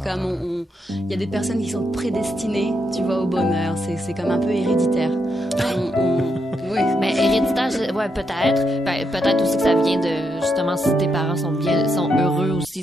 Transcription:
0.89 3.35 G2 soft
1.31 1.71 A3 soft
1.31 1.72 B3 soft
1.31 1.72 G4 soft
1.73 2.38 A3 soft
1.73 2.38 B3 soft
1.73 2.38 G4 soft
2.13 3.35 D2 soft
2.54 2.94 A3 soft
2.54 2.95 B3 soft
2.54 2.95 G4 soft
2.96 3.30 A3 soft
2.96 3.30 B3 soft
2.96 3.31 G4 soft
3.36 5.91 G2 soft
3.36 4.64 B4 soft
3.36 4.20 G5 medium
4.23 4.67 A3 soft
4.23 4.67 B3 soft
4.23 4.68 G4 soft
4.23 4.69 D5 soft
4.66 5.51 A3 soft
4.66 5.51 B3 soft
4.66 5.52 G4 soft
4.66 5.55 B4 soft
5.52 5.96 D5 medium
5.94 8.39 C3 soft
5.94 7.16 G4 soft
5.94 6.80 E5 medium
6.76 7.19 G3 soft
6.76 7.19 C4 soft
6.76 7.20 E4 soft
6.76 7.16 F#5 medium
7.18 8.00 G3 soft
7.18 8.00 C4 soft
7.18 8.01 E4 soft
7.18 8.07 E5 medium
8.41 10.82 C#3 soft
8.41 9.20 C#5 soft
8.41 9.25 E5 medium
9.22 9.62 A3 soft
9.22 9.62 C#4 soft
9.22 9.62 E4 soft
9.22 9.64 C#5 medium
9.61 10.42 A3 soft
9.61 10.42 C#4 soft
9.61 10.42 E4 soft
9.61 10.46 A4 medium
10.42 10.86 C#5 medium
10.83 12.08 D3 soft
10.83 11.69 G4 soft
10.83 11.71 D5 medium
11.67 12.11 A3 soft
11.67 12.11 D4 soft
11.67 12.11 G4 soft
11.67 12.12 E5 medium
12.10 12.65 D3 soft
12.10 12.65 A4 soft
12.10 12.65 F#5 medium

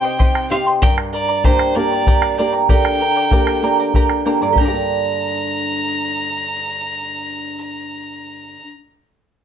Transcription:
0.00 0.79 C3 medium
0.00 0.48 C4 soft
0.00 0.49 D#4 soft
0.00 0.49 G4 medium
0.00 0.46 G5 loud
0.00 0.18 C6 medium
0.05 0.18 C5 soft
0.05 0.18 D#5 medium
0.19 0.50 G4 medium
0.19 0.49 C5 medium
0.19 0.50 D#5 medium
0.19 0.49 G5 medium
0.19 0.50 C6 medium
0.19 bombo low medium
0.35 bombo rim medium
0.50 0.81 C4 soft
0.50 0.81 D#4 soft
0.50 0.81 G4 medium
0.50 0.66 C5 medium
0.50 0.66 D#5 medium
0.50 0.65 F5 medium
0.50 0.66 G5 medium
0.50 0.66 C6 medium
0.67 0.82 C5 soft
0.67 0.82 D#5 soft
0.67 0.82 C6 medium
0.82 2.65 G2 medium
0.82 1.13 G4 medium
0.82 1.12 A#4 medium
0.82 1.12 D5 medium
0.82 0.96 G5 loud
0.82 1.11 G5 medium
0.82 1.13 A#5 medium
0.82 bombo low medium
0.98 bombo rim medium
1.13 1.29 A#4 medium
1.13 1.46 D5 medium
1.13 1.28 D5 medium
1.13 1.28 G5 medium
1.13 1.28 A#5 medium
1.29 1.44 A#4 soft
1.29 1.44 D5 soft
1.29 1.44 A#5 medium
1.44 1.75 A#3 soft
1.44 1.75 D4 soft
1.44 1.76 G4 medium
1.44 1.74 A#4 medium
1.44 1.77 C5 medium
1.44 1.75 D5 medium
1.44 1.74 G5 medium
1.44 1.75 A#5 medium
1.44 bombo low medium
1.59 bombo rim medium
1.75 2.36 A#3 medium
1.75 2.37 D4 soft
1.75 2.37 G4 medium
1.75 1.91 A#4 medium
1.75 2.38 D5 medium
1.75 1.91 D5 medium
1.75 1.91 G5 medium
1.75 1.91 A#5 medium
1.92 2.06 A#4 soft
1.92 2.06 D5 soft
1.92 2.06 A#5 soft
2.07 2.38 G4 medium
2.07 2.37 A#4 medium
2.07 2.38 D5 medium
2.07 2.37 G5 medium
2.07 2.38 A#5 medium
2.07 bombo low medium
2.22 bombo rim medium
2.38 2.99 A#3 soft
2.38 3.00 D4 soft
2.38 3.00 G4 medium
2.38 2.53 A#4 medium
2.38 2.52 D5 medium
2.38 2.53 D5 medium
2.38 2.54 G5 medium
2.38 2.52 A#5 medium
2.53 2.68 A#4 soft
2.53 2.68 D5 soft
2.53 2.69 A#5 soft
2.69 4.47 D3 medium
2.69 3.00 G4 medium
2.69 3.00 A#4 medium
2.69 3.00 D5 medium
2.69 2.99 G5 medium
2.69 4.22 G5 loud
2.69 3.01 A#5 medium
2.69 bombo low medium
2.85 bombo rim medium
3.01 3.16 A#4 medium
3.01 3.16 D5 medium
3.01 3.16 G5 medium
3.01 3.15 A#5 medium
3.16 3.32 A#4 soft
3.16 3.31 D5 soft
3.16 3.32 A#5 soft
3.16 bombo rim soft
3.31 3.61 A#3 medium
3.31 3.61 D4 soft
3.31 3.63 G4 medium
3.31 3.62 G4 medium
3.31 3.62 A#4 medium
3.31 3.62 D5 medium
3.31 3.62 G5 medium
3.31 3.63 A#5 medium
3.31 bombo rim soft
3.31 bombo low medium
3.47 bombo rim medium
3.62 4.23 A#3 soft
3.62 4.23 D4 soft
3.62 4.24 G4 medium
3.62 3.79 A#4 medium
3.62 3.79 D5 medium
3.62 3.79 G5 medium
3.62 3.78 A#5 medium
3.79 3.94 A#4 soft
3.79 3.94 D5 soft
3.79 3.95 A#5 soft
3.94 4.26 G4 medium
3.94 4.25 A#4 medium
3.94 4.25 D5 medium
3.94 4.24 G5 medium
3.94 4.25 A#5 medium
3.94 bombo low medium
4.10 bombo rim soft
4.25 4.53 A#3 soft
4.25 4.56 D4 soft
4.25 4.56 G4 soft
4.25 4.41 A#4 medium
4.25 4.41 D5 medium
4.25 4.41 G5 medium
4.25 4.41 A#5 medium
4.41 8.54 G2 soft
4.41 4.58 A#4 soft
4.41 4.57 D5 medium
4.41 4.57 A#5 medium
4.48 8.61 D3 soft
4.53 8.67 A#3 soft
4.53 8.70 G4 medium
4.53 bombo low medium
4.58 8.74 D4 soft
4.58 8.79 A#4 medium
4.58 8.75 G5 medium
4.58 8.71 A#5 medium
4.65 4.74 G4 soft
4.65 8.82 D5 medium
4.65 8.86 A#5 medium
4.74 8.87 D5 medium

